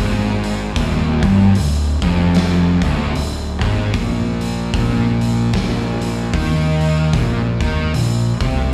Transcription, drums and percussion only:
0.44 open hi-hat
0.76 kick, open hi-hat
1.23 kick, open hi-hat
1.55 open hi-hat
2.02 kick, open hi-hat
2.35 snare, open hi-hat
2.82 kick, open hi-hat
3.15 open hi-hat
3.61 kick, open hi-hat
3.94 kick, open hi-hat
4.41 open hi-hat
4.74 kick, open hi-hat
5.21 open hi-hat
5.53 kick, snare, open hi-hat
6.01 open hi-hat
6.34 kick, open hi-hat
6.81 open hi-hat
7.13 kick, open hi-hat
7.61 kick, open hi-hat
7.94 open hi-hat
8.41 kick, open hi-hat

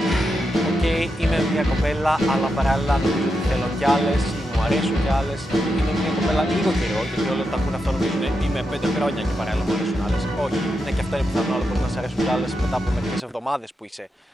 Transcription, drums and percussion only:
0.06 snare
0.12 kick, crash
0.39 open hi-hat
0.53 snare, open hi-hat
0.81 kick, open hi-hat
0.95 open hi-hat
1.23 kick, open hi-hat
1.37 snare, open hi-hat
1.64 kick, open hi-hat
1.79 kick, open hi-hat
2.06 open hi-hat
2.20 snare, open hi-hat
2.48 open hi-hat
2.61 kick, open hi-hat
2.89 kick, open hi-hat
3.03 snare, open hi-hat
3.30 open hi-hat
3.44 kick, open hi-hat
3.72 open hi-hat
3.86 snare, open hi-hat
4.13 kick, open hi-hat
4.28 open hi-hat
4.55 kick, open hi-hat
4.69 snare, open hi-hat
4.96 kick, open hi-hat
5.10 kick, open hi-hat
5.39 open hi-hat
5.52 snare, open hi-hat
5.79 kick, open hi-hat
5.94 snare
6.07 snare
6.20 snare
6.26 kick
6.33 kick
6.48 snare
6.61 snare
6.68 snare
6.74 kick, crash
7.03 open hi-hat
7.16 snare, open hi-hat
7.44 open hi-hat
7.58 kick, open hi-hat
7.85 kick, open hi-hat
7.99 snare, open hi-hat
8.27 kick, open hi-hat
8.41 kick, open hi-hat
8.69 open hi-hat
8.82 snare, open hi-hat
9.10 open hi-hat
9.25 kick, open hi-hat
9.52 kick, open hi-hat
9.67 snare, open hi-hat
9.94 kick, open hi-hat
10.09 kick, open hi-hat
10.37 open hi-hat
10.51 snare, open hi-hat
10.78 open hi-hat
10.92 kick, open hi-hat
11.19 kick, open hi-hat
11.34 snare, open hi-hat
11.61 kick, open hi-hat
11.75 kick, open hi-hat
12.03 open hi-hat
12.17 snare, open hi-hat
12.45 open hi-hat
12.59 kick, open hi-hat
12.87 kick, open hi-hat
13.03 snare

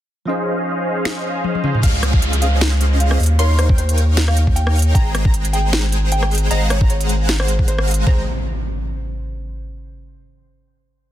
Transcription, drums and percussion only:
1.05 finger snap, snare
1.44 high tom
1.55 high tom
1.64 mid tom
1.75 mid tom
1.83 kick, closed hi-hat, crash
2.03 cross-stick, closed hi-hat
2.14 kick
2.22 closed hi-hat
2.33 closed hi-hat
2.42 closed hi-hat
2.61 snare, closed hi-hat
2.81 closed hi-hat
3.00 closed hi-hat
3.11 cross-stick
3.20 closed hi-hat, open hi-hat
3.26 closed hi-hat
3.39 closed hi-hat
3.59 cross-stick, closed hi-hat
3.69 kick
3.78 closed hi-hat
3.89 closed hi-hat
3.98 closed hi-hat
4.17 snare, closed hi-hat
4.28 cross-stick
4.37 closed hi-hat
4.47 kick
4.56 closed hi-hat
4.67 cross-stick
4.76 closed hi-hat, open hi-hat
4.82 closed hi-hat
4.95 kick, closed hi-hat
5.15 cross-stick, closed hi-hat
5.25 kick
5.34 closed hi-hat
5.45 closed hi-hat
5.53 closed hi-hat
5.73 snare, closed hi-hat
5.92 closed hi-hat
6.12 closed hi-hat
6.23 cross-stick
6.31 closed hi-hat, open hi-hat
6.38 closed hi-hat
6.51 closed hi-hat
6.70 cross-stick, closed hi-hat
6.81 kick
6.90 closed hi-hat
7.01 closed hi-hat
7.09 closed hi-hat
7.29 snare, closed hi-hat
7.40 cross-stick
7.48 closed hi-hat
7.59 kick
7.68 closed hi-hat
7.79 cross-stick
7.87 closed hi-hat, open hi-hat
7.94 closed hi-hat
8.07 kick

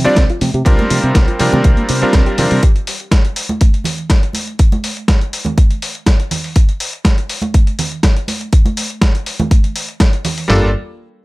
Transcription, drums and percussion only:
0.16 kick, snare, closed hi-hat
0.30 closed hi-hat
0.41 open hi-hat, high conga
0.54 closed hi-hat
0.66 kick, closed hi-hat
0.79 closed hi-hat, high conga
0.90 open hi-hat
1.03 closed hi-hat
1.15 kick, snare, closed hi-hat
1.28 closed hi-hat
1.40 open hi-hat
1.52 closed hi-hat, high conga, low conga
1.64 kick, closed hi-hat
1.77 closed hi-hat
1.89 open hi-hat
2.02 closed hi-hat
2.13 kick, snare, closed hi-hat
2.26 closed hi-hat
2.38 open hi-hat, low conga
2.51 open hi-hat
2.63 kick, closed hi-hat
2.76 closed hi-hat
2.87 open hi-hat
3.00 closed hi-hat
3.12 kick, snare, closed hi-hat
3.25 closed hi-hat
3.36 open hi-hat
3.49 closed hi-hat, high conga
3.61 kick, closed hi-hat
3.74 closed hi-hat
3.84 open hi-hat, low conga
3.98 closed hi-hat
4.10 kick, snare, closed hi-hat
4.23 closed hi-hat
4.33 open hi-hat, high conga
4.47 closed hi-hat
4.59 kick, closed hi-hat
4.72 closed hi-hat, high conga
4.84 open hi-hat
4.97 closed hi-hat
5.08 kick, snare, closed hi-hat
5.21 closed hi-hat
5.33 open hi-hat
5.45 closed hi-hat, high conga, low conga
5.58 kick, closed hi-hat
5.71 closed hi-hat
5.82 open hi-hat
5.95 closed hi-hat
6.06 kick, snare, closed hi-hat
6.20 closed hi-hat
6.31 open hi-hat, low conga
6.44 open hi-hat
6.56 kick, closed hi-hat
6.69 closed hi-hat
6.80 open hi-hat
6.93 closed hi-hat
7.05 kick, snare, closed hi-hat
7.18 closed hi-hat
7.29 open hi-hat
7.42 closed hi-hat, high conga
7.54 kick, closed hi-hat
7.67 closed hi-hat
7.79 open hi-hat, low conga
7.92 closed hi-hat
8.03 kick, snare, closed hi-hat
8.17 closed hi-hat
8.28 open hi-hat, high conga
8.41 closed hi-hat
8.53 kick, closed hi-hat
8.65 closed hi-hat, high conga
8.77 open hi-hat
8.90 closed hi-hat
9.02 kick, snare, closed hi-hat
9.15 closed hi-hat
9.26 open hi-hat
9.39 closed hi-hat, high conga, low conga
9.51 kick, closed hi-hat
9.64 closed hi-hat
9.76 open hi-hat
9.89 closed hi-hat
10.00 kick, snare, closed hi-hat
10.13 closed hi-hat
10.25 open hi-hat, low conga
10.38 open hi-hat
10.50 snare, floor tom

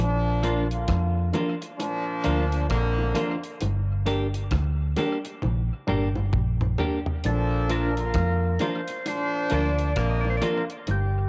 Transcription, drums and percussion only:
0.43 closed hi-hat
0.71 closed hi-hat
0.88 kick, cross-stick, closed hi-hat, high bongo
1.33 closed hi-hat, high bongo, low bongo
1.62 closed hi-hat
1.80 closed hi-hat, high bongo
2.24 closed hi-hat
2.52 closed hi-hat
2.70 kick, cross-stick, closed hi-hat
2.99 high bongo
3.15 closed hi-hat, low bongo
3.44 closed hi-hat
3.61 closed hi-hat, high bongo
4.06 closed hi-hat
4.34 closed hi-hat
4.51 kick, cross-stick, closed hi-hat, high bongo
4.96 closed hi-hat, high bongo, low bongo
5.25 closed hi-hat
5.42 high tom, high bongo
5.87 mid tom
6.15 high bongo
6.33 kick, mid tom
6.61 mid tom, high bongo
6.78 floor tom, low bongo
7.06 floor tom
7.24 closed hi-hat, high bongo
7.70 closed hi-hat
7.97 closed hi-hat
8.14 kick, cross-stick, closed hi-hat, high bongo
8.59 closed hi-hat, high bongo, low bongo
8.88 closed hi-hat
9.06 closed hi-hat, high bongo
9.50 closed hi-hat
9.78 closed hi-hat
9.96 kick, cross-stick, closed hi-hat
10.25 high bongo
10.42 closed hi-hat, low bongo
10.70 closed hi-hat
10.87 closed hi-hat, high bongo

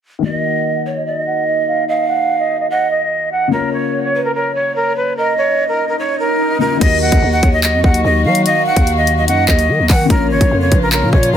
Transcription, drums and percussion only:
6.81 kick, closed hi-hat, crash
7.12 kick, closed hi-hat
7.43 kick, closed hi-hat
7.64 clap, closed hi-hat
7.84 kick
7.94 closed hi-hat
8.35 closed hi-hat
8.46 closed hi-hat
8.76 kick, closed hi-hat
8.87 closed hi-hat
9.07 closed hi-hat
9.28 closed hi-hat
9.48 kick, clap
9.59 closed hi-hat
9.90 kick, clap, open hi-hat
10.10 kick, closed hi-hat
10.41 kick, closed hi-hat
10.72 kick, closed hi-hat
10.92 clap, closed hi-hat
11.13 kick
11.23 closed hi-hat

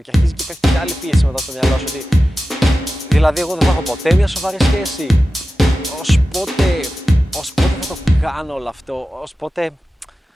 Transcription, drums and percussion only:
0.14 kick, cabasa
0.39 open hi-hat, cabasa
0.52 cabasa
0.64 kick, snare, cabasa
0.88 open hi-hat, cabasa
1.02 cabasa
1.13 kick, cabasa
1.38 open hi-hat, cabasa
1.51 cabasa
1.63 kick, snare, cabasa
1.88 open hi-hat, cabasa
2.01 cabasa
2.12 kick, cabasa
2.37 open hi-hat, cabasa
2.50 snare, cabasa
2.62 kick, snare, cabasa
2.87 open hi-hat, cabasa
3.00 cabasa
3.12 kick, cabasa
3.37 open hi-hat, cabasa
3.50 cabasa
3.61 kick, snare, cabasa
3.86 open hi-hat, cabasa
3.99 cabasa
4.11 kick, cabasa
4.36 open hi-hat, cabasa
4.49 cabasa
4.61 kick, snare, cabasa
4.86 open hi-hat, cabasa
4.98 cabasa
5.10 kick, cabasa
5.35 open hi-hat, cabasa
5.48 cabasa
5.60 kick, snare, cabasa
5.85 open hi-hat, cabasa
5.98 cabasa
6.09 kick, cabasa
6.34 open hi-hat, cabasa
6.47 snare, cabasa
6.59 kick, snare, cabasa
6.84 open hi-hat, cabasa
6.97 cabasa
7.08 kick, cabasa
7.33 open hi-hat, cabasa
7.46 cabasa
7.58 kick, snare, cabasa
7.83 open hi-hat, cabasa
7.96 cabasa
8.08 kick

